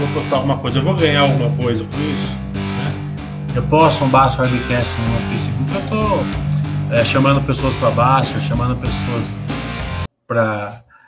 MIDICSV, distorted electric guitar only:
0, 0, Header, 1, 2, 480
1, 0, Start_track
1, 0, Tempo, 628931
1, 38, Time_signature, 4, 2, 24, 8
1, 7674, End_track
2, 0, Start_track
2, 0, Title_t, "Distorted electric guitar"
2, 0, Program_c, 0, 30
2, 4, Note_on_c, 0, 43, 87
2, 9, Note_on_c, 0, 50, 102
2, 14, Note_on_c, 0, 55, 92
2, 247, Note_off_c, 0, 43, 0
2, 249, Note_off_c, 0, 50, 0
2, 252, Note_off_c, 0, 55, 0
2, 257, Note_on_c, 0, 43, 75
2, 258, Note_on_c, 0, 50, 84
2, 484, Note_off_c, 0, 43, 0
2, 484, Note_off_c, 0, 50, 0
2, 509, Note_on_c, 0, 43, 86
2, 511, Note_on_c, 0, 50, 93
2, 729, Note_off_c, 0, 43, 0
2, 730, Note_off_c, 0, 50, 0
2, 746, Note_on_c, 0, 43, 78
2, 751, Note_on_c, 0, 50, 83
2, 754, Note_on_c, 0, 55, 90
2, 978, Note_off_c, 0, 43, 0
2, 980, Note_off_c, 0, 50, 0
2, 982, Note_off_c, 0, 55, 0
2, 995, Note_on_c, 0, 43, 76
2, 995, Note_on_c, 0, 50, 71
2, 1213, Note_off_c, 0, 43, 0
2, 1213, Note_off_c, 0, 50, 0
2, 1228, Note_on_c, 0, 43, 66
2, 1238, Note_on_c, 0, 50, 74
2, 1450, Note_off_c, 0, 43, 0
2, 1454, Note_off_c, 0, 50, 0
2, 1461, Note_on_c, 0, 43, 84
2, 1465, Note_on_c, 0, 50, 95
2, 1473, Note_on_c, 0, 55, 102
2, 1696, Note_off_c, 0, 43, 0
2, 1698, Note_off_c, 0, 50, 0
2, 1701, Note_off_c, 0, 55, 0
2, 1709, Note_on_c, 0, 43, 75
2, 1715, Note_on_c, 0, 50, 68
2, 1930, Note_off_c, 0, 43, 0
2, 1933, Note_off_c, 0, 50, 0
2, 1942, Note_on_c, 0, 43, 95
2, 1945, Note_on_c, 0, 50, 100
2, 1951, Note_on_c, 0, 55, 96
2, 2176, Note_off_c, 0, 43, 0
2, 2178, Note_off_c, 0, 50, 0
2, 2181, Note_off_c, 0, 55, 0
2, 2187, Note_on_c, 0, 43, 74
2, 2189, Note_on_c, 0, 50, 75
2, 2409, Note_off_c, 0, 43, 0
2, 2410, Note_off_c, 0, 50, 0
2, 2425, Note_on_c, 0, 43, 77
2, 2434, Note_on_c, 0, 50, 85
2, 2649, Note_off_c, 0, 43, 0
2, 2653, Note_off_c, 0, 50, 0
2, 2665, Note_on_c, 0, 43, 63
2, 2669, Note_on_c, 0, 50, 66
2, 2886, Note_off_c, 0, 43, 0
2, 2891, Note_off_c, 0, 50, 0
2, 2895, Note_on_c, 0, 43, 83
2, 2901, Note_on_c, 0, 55, 87
2, 2902, Note_on_c, 0, 50, 78
2, 3129, Note_off_c, 0, 43, 0
2, 3132, Note_off_c, 0, 50, 0
2, 3136, Note_off_c, 0, 55, 0
2, 3138, Note_on_c, 0, 43, 66
2, 3142, Note_on_c, 0, 50, 66
2, 3365, Note_off_c, 0, 43, 0
2, 3367, Note_off_c, 0, 50, 0
2, 3384, Note_on_c, 0, 48, 76
2, 3385, Note_on_c, 0, 55, 91
2, 3396, Note_on_c, 0, 60, 92
2, 3618, Note_off_c, 0, 48, 0
2, 3619, Note_off_c, 0, 55, 0
2, 3624, Note_off_c, 0, 60, 0
2, 3628, Note_on_c, 0, 41, 87
2, 3635, Note_on_c, 0, 48, 88
2, 3638, Note_on_c, 0, 53, 89
2, 3860, Note_off_c, 0, 41, 0
2, 3863, Note_off_c, 0, 48, 0
2, 3865, Note_off_c, 0, 53, 0
2, 3868, Note_on_c, 0, 43, 93
2, 3874, Note_on_c, 0, 50, 95
2, 3876, Note_on_c, 0, 55, 86
2, 4100, Note_off_c, 0, 43, 0
2, 4103, Note_off_c, 0, 50, 0
2, 4104, Note_off_c, 0, 55, 0
2, 4108, Note_on_c, 0, 43, 70
2, 4113, Note_on_c, 0, 50, 81
2, 4325, Note_off_c, 0, 43, 0
2, 4333, Note_off_c, 0, 50, 0
2, 4334, Note_on_c, 0, 43, 89
2, 4341, Note_on_c, 0, 50, 85
2, 4563, Note_off_c, 0, 43, 0
2, 4567, Note_off_c, 0, 50, 0
2, 4590, Note_on_c, 0, 43, 84
2, 4592, Note_on_c, 0, 50, 88
2, 4602, Note_on_c, 0, 55, 84
2, 4821, Note_off_c, 0, 43, 0
2, 4822, Note_off_c, 0, 50, 0
2, 4827, Note_off_c, 0, 55, 0
2, 4833, Note_on_c, 0, 43, 77
2, 4835, Note_on_c, 0, 50, 72
2, 5053, Note_off_c, 0, 43, 0
2, 5054, Note_off_c, 0, 50, 0
2, 5068, Note_on_c, 0, 43, 68
2, 5068, Note_on_c, 0, 50, 73
2, 5290, Note_off_c, 0, 43, 0
2, 5290, Note_off_c, 0, 50, 0
2, 5308, Note_on_c, 0, 43, 94
2, 5312, Note_on_c, 0, 50, 92
2, 5312, Note_on_c, 0, 55, 91
2, 5540, Note_off_c, 0, 43, 0
2, 5542, Note_off_c, 0, 50, 0
2, 5542, Note_off_c, 0, 55, 0
2, 5550, Note_on_c, 0, 43, 64
2, 5560, Note_on_c, 0, 50, 68
2, 5771, Note_off_c, 0, 43, 0
2, 5777, Note_off_c, 0, 50, 0
2, 5779, Note_on_c, 0, 43, 87
2, 5787, Note_on_c, 0, 50, 96
2, 5790, Note_on_c, 0, 55, 101
2, 6016, Note_off_c, 0, 43, 0
2, 6019, Note_off_c, 0, 50, 0
2, 6021, Note_off_c, 0, 55, 0
2, 6042, Note_on_c, 0, 43, 76
2, 6047, Note_on_c, 0, 50, 87
2, 6257, Note_off_c, 0, 43, 0
2, 6260, Note_off_c, 0, 50, 0
2, 6277, Note_on_c, 0, 43, 83
2, 6284, Note_on_c, 0, 50, 84
2, 6495, Note_off_c, 0, 43, 0
2, 6498, Note_off_c, 0, 50, 0
2, 6523, Note_on_c, 0, 50, 66
2, 6527, Note_on_c, 0, 43, 61
2, 6738, Note_off_c, 0, 50, 0
2, 6739, Note_off_c, 0, 43, 0
2, 6765, Note_on_c, 0, 43, 87
2, 6769, Note_on_c, 0, 50, 91
2, 6774, Note_on_c, 0, 55, 82
2, 6988, Note_off_c, 0, 43, 0
2, 6990, Note_off_c, 0, 50, 0
2, 6993, Note_off_c, 0, 55, 0
2, 7000, Note_on_c, 0, 43, 71
2, 7006, Note_on_c, 0, 50, 74
2, 7216, Note_off_c, 0, 43, 0
2, 7219, Note_off_c, 0, 50, 0
2, 7236, Note_on_c, 0, 46, 90
2, 7246, Note_on_c, 0, 58, 97
2, 7247, Note_on_c, 0, 53, 100
2, 7463, Note_off_c, 0, 46, 0
2, 7466, Note_on_c, 0, 41, 85
2, 7468, Note_off_c, 0, 53, 0
2, 7468, Note_off_c, 0, 58, 0
2, 7472, Note_on_c, 0, 48, 86
2, 7483, Note_on_c, 0, 53, 93
2, 7674, Note_off_c, 0, 41, 0
2, 7674, Note_off_c, 0, 48, 0
2, 7674, Note_off_c, 0, 53, 0
2, 7674, End_track
0, 0, End_of_file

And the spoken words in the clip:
vou postar alguma coisa. Eu vou ganhar alguma coisa com isso, né? Eu posto um Basso Webcast no meu Facebook, eu tô é, chamando pessoas para Basso, chamando pessoas para